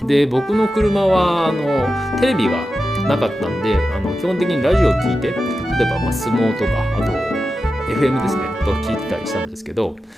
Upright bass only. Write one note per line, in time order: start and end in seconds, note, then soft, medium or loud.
0.80 1.23 D2 medium
1.78 2.21 G1 medium
2.76 3.18 A1 medium
3.73 4.16 D2 medium
4.71 5.14 B1 medium
5.70 6.12 B1 medium
6.67 7.09 A1 loud
7.63 8.06 D2 medium
8.61 9.03 D2 medium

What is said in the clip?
で僕の車はあのテレビがなかったんであの基本的にラジオを聴いて例えばま相撲とかあと FM ですねとか聞いてたりしたんですけど